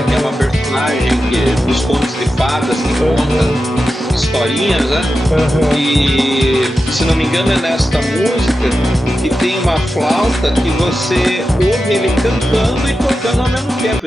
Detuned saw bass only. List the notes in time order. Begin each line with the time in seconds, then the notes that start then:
0.08 B1
0.41 B1
1.00 B1
1.34 B1
1.92 B1
2.26 B1
2.85 B1
3.41 B1
3.77 B1
4.10 B1
4.69 B1
5.02 B1
5.61 B1
5.95 B1
7.00 B1
7.10 B1
7.46 B1
7.79 B1
8.38 B1
8.72 B1
9.30 B1
9.64 B1
10.23 B1
10.79 B1
11.16 B1
11.49 B1
12.08 B1
12.41 B1
13.00 B1
13.33 B1
13.92 B1